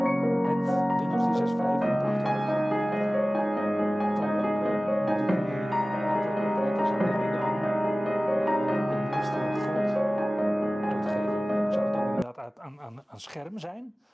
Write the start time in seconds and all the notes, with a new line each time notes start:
Already playing: F#2 A#3 C#4 A#4 F#5
0.00 C#3 C#5 A#5 C#6
0.06 C#7
0.23 A#3 A#4
0.45 A#5
0.67 C#4 F#5
0.90 A#5
1.13 A#3 F#5
1.35 A#4
1.59 C#4 F#5
1.81 C#2 D#5
2.04 G#3 G#4
2.26 G#5
2.48 D#4 D#5
2.71 G#4
2.92 G#3 D#5
3.14 C#5
3.34 D#4 G#5
3.57 G#2 D#5
3.79 G#3 G#4
4.00 G#5
4.22 D#4 D#5
4.44 G#4
4.65 G#3 D#5
4.88 C#5
5.08 D#4 G#5
5.29 C2 D#5
5.50 G#3 G#4
5.72 A#5
5.94 D#4 D#5
6.15 G#4
6.36 G#3 D#5
6.57 C#5
6.78 D#4 A#5
7.00 C2 D#5 G#5 D#6
7.07 A#6
7.20 G#3 G#4
7.42 A#5
7.63 D#4 D#5
7.84 G#4
8.06 G#3 D#5
8.27 C#5
8.47 D#4 A#5
8.68 C#2 D#5
8.90 G#3 G#4
9.13 G#5
9.33 D#4 D#5
9.55 G#4
9.76 G#3 D#5
9.95 C#5
10.18 D#4 G#5
10.38 G#2 D#5
10.62 G#3 G#4
10.83 G#5
11.06 D#4 D#5
11.28 G#4
11.49 G#3 D#5
11.73 C#5
11.95 D#4 G#5
12.18 F#2 C#5